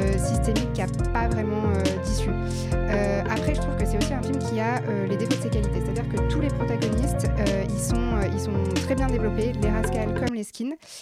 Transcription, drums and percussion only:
0.02 closed hi-hat
0.07 closed hi-hat
0.13 closed hi-hat
0.18 closed hi-hat
0.34 closed hi-hat
0.56 snare, closed hi-hat
0.78 open hi-hat
0.88 closed hi-hat
0.94 closed hi-hat
0.99 closed hi-hat
1.04 closed hi-hat
1.31 closed hi-hat
1.75 closed hi-hat
1.80 closed hi-hat
1.85 snare, closed hi-hat
1.91 closed hi-hat
2.07 closed hi-hat
2.18 closed hi-hat
2.51 closed hi-hat
2.72 closed hi-hat
2.93 cross-stick
3.04 closed hi-hat
3.26 cross-stick
3.36 snare
3.47 closed hi-hat
3.54 closed hi-hat
3.62 closed hi-hat
3.80 closed hi-hat
4.01 snare, closed hi-hat
4.23 closed hi-hat
4.34 closed hi-hat
4.41 closed hi-hat
4.48 closed hi-hat
4.77 closed hi-hat
5.20 closed hi-hat
5.25 closed hi-hat
5.31 snare, closed hi-hat
5.36 closed hi-hat
5.52 closed hi-hat
5.64 closed hi-hat
5.96 closed hi-hat
6.17 closed hi-hat
6.49 closed hi-hat
6.82 snare
6.93 closed hi-hat
6.98 closed hi-hat
7.03 closed hi-hat
7.09 closed hi-hat
7.25 closed hi-hat
7.46 snare, closed hi-hat
7.69 open hi-hat
7.79 closed hi-hat
7.84 closed hi-hat
7.90 closed hi-hat
7.95 closed hi-hat
8.22 closed hi-hat
8.65 closed hi-hat
8.71 closed hi-hat
8.76 snare, closed hi-hat
8.81 closed hi-hat
8.98 closed hi-hat
9.09 closed hi-hat
9.41 closed hi-hat
9.62 closed hi-hat
9.84 cross-stick
9.95 closed hi-hat
10.16 cross-stick

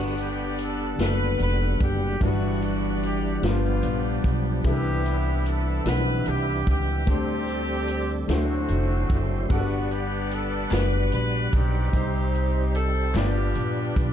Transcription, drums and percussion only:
0.18 closed hi-hat
0.59 closed hi-hat
0.99 snare, closed hi-hat
1.39 closed hi-hat
1.81 kick, closed hi-hat
2.21 kick, closed hi-hat
2.62 closed hi-hat
3.03 closed hi-hat
3.43 snare, closed hi-hat
3.83 closed hi-hat
4.24 kick, closed hi-hat
4.64 kick, closed hi-hat
5.06 closed hi-hat
5.46 closed hi-hat
5.86 snare, closed hi-hat
6.25 closed hi-hat
6.67 kick, closed hi-hat
7.07 kick, closed hi-hat
7.48 closed hi-hat
7.88 closed hi-hat
8.29 snare, closed hi-hat
8.68 closed hi-hat
9.10 kick, closed hi-hat
9.50 kick, closed hi-hat
9.91 closed hi-hat
10.31 closed hi-hat
10.71 snare, clap, closed hi-hat
11.12 closed hi-hat
11.53 kick, closed hi-hat
11.93 kick, closed hi-hat
12.35 closed hi-hat
12.75 closed hi-hat
13.15 snare, clap, closed hi-hat
13.55 closed hi-hat
13.96 kick, closed hi-hat

